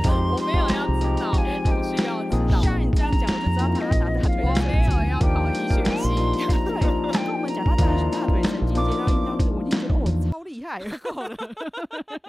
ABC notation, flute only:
X:1
M:4/4
L:1/16
Q:"Swing 16ths" 1/4=93
K:Eb
V:1 name="Flute"
c'2 c'2 b4 a2 g4 z2 | z2 b4- b e3 f2 a4 | g4 c'4 b4 g2 b2- | b4 z2 d'4 z6 |]